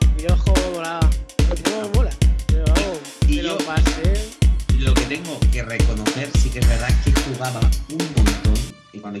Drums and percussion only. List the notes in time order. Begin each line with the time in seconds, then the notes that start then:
0.02 kick, closed hi-hat
0.19 closed hi-hat
0.29 kick, closed hi-hat
0.46 kick, closed hi-hat
0.56 snare, clap, closed hi-hat
0.74 closed hi-hat
0.85 closed hi-hat
1.02 kick, closed hi-hat
1.12 closed hi-hat
1.29 closed hi-hat
1.39 kick, snare, closed hi-hat
1.56 closed hi-hat
1.66 snare, clap, closed hi-hat
1.84 closed hi-hat
1.94 kick, closed hi-hat
2.11 closed hi-hat
2.22 kick, closed hi-hat
2.39 closed hi-hat
2.49 kick, closed hi-hat
2.66 kick, closed hi-hat
2.76 snare, clap, closed hi-hat
2.94 closed hi-hat
3.05 open hi-hat
3.22 kick, closed hi-hat
3.32 closed hi-hat
3.50 closed hi-hat
3.59 snare, closed hi-hat
3.77 kick, closed hi-hat
3.86 snare, clap, closed hi-hat
4.04 kick, closed hi-hat
4.15 open hi-hat
4.32 closed hi-hat
4.42 kick, closed hi-hat
4.60 closed hi-hat
4.69 kick, closed hi-hat
4.87 kick, closed hi-hat
4.97 snare, clap, closed hi-hat
5.15 closed hi-hat
5.25 open hi-hat
5.42 kick, closed hi-hat
5.53 closed hi-hat
5.70 closed hi-hat
5.80 kick, snare, closed hi-hat
5.97 closed hi-hat
6.07 snare, clap, closed hi-hat
6.25 closed hi-hat
6.35 kick, open hi-hat
6.52 closed hi-hat
6.62 kick, closed hi-hat, crash, tambourine
6.80 closed hi-hat
6.89 kick, closed hi-hat, tambourine
7.07 kick, closed hi-hat
7.16 snare, clap, closed hi-hat, tambourine
7.34 closed hi-hat
7.45 open hi-hat, tambourine
7.62 kick, closed hi-hat
7.72 closed hi-hat, tambourine
7.90 closed hi-hat
8.00 snare, closed hi-hat
8.17 kick, closed hi-hat
8.27 snare, clap, closed hi-hat, tambourine
8.45 kick, closed hi-hat
8.55 open hi-hat, tambourine